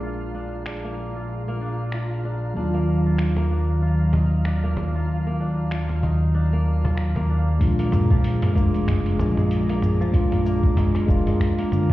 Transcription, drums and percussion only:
0.66 finger snap loud
1.92 finger snap loud
3.18 finger snap loud
3.36 cajon slap medium
4.13 cajon bass medium
4.13 cajon slap medium
4.45 finger snap medium
4.77 cajon bass medium
4.77 cajon slap soft
5.71 finger snap loud
5.89 cajon slap medium
6.03 cajon bass medium
6.85 cajon bass medium
6.97 finger snap medium
7.16 cajon bass medium
7.48 cajon slap soft
7.61 kick loud
7.61 open hi-hat medium
7.61 shaker soft
7.79 open hi-hat soft
7.79 shaker soft
7.92 cajon bass medium
7.92 mid tom medium
7.92 shaker medium
8.11 kick loud
8.11 shaker soft
8.24 open hi-hat medium
8.24 shaker soft
8.42 cajon slap medium
8.42 mid tom medium
8.42 open hi-hat soft
8.56 kick loud
8.56 shaker medium
8.74 open hi-hat soft
8.74 shaker soft
8.87 finger snap medium
8.87 kick medium
8.87 mid tom medium
8.87 open hi-hat medium
8.87 shaker soft
9.06 open hi-hat soft
9.19 cajon bass medium
9.19 cajon slap medium
9.19 shaker medium
9.37 mid tom medium
9.37 shaker soft
9.51 open hi-hat medium
9.51 shaker soft
9.69 open hi-hat soft
9.82 cajon slap soft
9.82 mid tom medium
9.82 shaker medium
10.01 shaker soft
10.14 kick loud
10.14 open hi-hat medium
10.14 shaker soft
10.32 mid tom medium
10.32 open hi-hat soft
10.32 shaker soft
10.46 shaker medium
10.63 kick loud
10.63 shaker soft
10.77 cajon bass medium
10.77 mid tom medium
10.77 open hi-hat medium
10.77 shaker soft
10.95 cajon slap medium
10.95 open hi-hat soft
11.09 kick loud
11.09 shaker medium
11.27 mid tom medium
11.27 open hi-hat soft
11.27 shaker soft
11.40 finger snap medium
11.40 kick medium
11.40 open hi-hat medium
11.40 shaker soft
11.59 open hi-hat soft
11.72 mid tom medium
11.72 shaker medium

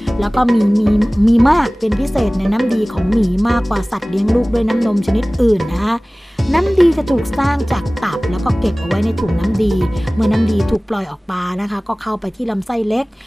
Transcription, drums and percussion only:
0.08 kick loud
0.08 shaker medium
0.23 shaker medium
0.49 cross-stick loud
0.49 shaker medium
0.60 shaker medium
0.76 shaker soft
0.87 kick medium
1.02 cross-stick medium
1.02 shaker medium
1.13 kick medium
1.13 shaker medium
1.28 shaker soft
1.39 kick medium
1.54 shaker medium
1.65 cross-stick medium
1.65 shaker medium
1.81 shaker medium
1.92 cross-stick medium
1.92 shaker soft
2.07 shaker medium
2.18 kick loud
2.18 shaker medium
2.33 shaker medium
2.59 cross-stick loud
2.59 shaker soft
2.71 shaker medium
2.86 shaker soft
2.97 kick medium
3.12 cross-stick medium
3.12 shaker medium
3.23 shaker medium
3.38 shaker soft
3.49 kick medium
3.49 cross-stick medium
3.65 shaker medium
3.76 cross-stick medium
3.76 shaker medium
3.91 shaker medium
4.02 cross-stick medium
4.02 shaker soft
4.17 shaker medium
4.29 kick loud
4.29 shaker medium
4.44 shaker medium
4.55 shaker soft
4.70 cross-stick loud
4.70 shaker soft
4.81 shaker medium
4.97 shaker medium
5.08 kick medium
5.08 shaker medium
5.23 cross-stick medium
5.23 shaker medium
5.34 kick medium
5.34 shaker medium
5.49 shaker soft
5.60 kick medium
5.60 cross-stick medium
5.60 shaker medium
5.75 shaker medium
6.39 kick loud
6.39 crash medium
6.39 low conga medium
6.39 shaker medium
6.54 shaker medium
6.80 cross-stick loud
6.80 low bongo medium
6.80 shaker soft
6.92 high bongo medium
6.92 shaker medium
7.07 low bongo medium
7.07 shaker medium
7.18 kick medium
7.33 cross-stick medium
7.33 shaker medium
7.44 low conga medium
7.44 shaker medium
7.59 shaker medium
7.70 kick medium
7.70 cross-stick medium
7.70 low bongo medium
7.70 low conga medium
7.86 shaker medium
7.97 cross-stick medium
7.97 high bongo medium
7.97 shaker medium
8.12 shaker medium
8.23 cross-stick medium
8.23 high bongo medium
8.23 shaker soft
8.38 low bongo medium
8.38 shaker medium
8.50 kick loud
8.50 low conga medium
8.50 shaker medium
8.65 shaker medium
8.91 cross-stick loud
8.91 low bongo medium
8.91 shaker medium
9.02 high bongo medium
9.02 shaker medium
9.18 low bongo medium
9.18 shaker medium
9.29 kick medium
9.44 cross-stick medium
9.44 shaker medium
9.55 kick medium
9.55 low conga medium
9.55 shaker medium
9.70 shaker soft
9.81 kick medium
9.81 low bongo medium
9.81 low conga medium
9.96 shaker medium
10.07 cross-stick medium
10.07 high bongo medium
10.07 shaker medium
10.23 shaker medium
10.34 cross-stick medium
10.34 high bongo medium
10.34 shaker soft
10.49 low bongo medium
10.49 shaker medium
10.60 kick loud
10.60 low conga medium
10.60 shaker medium

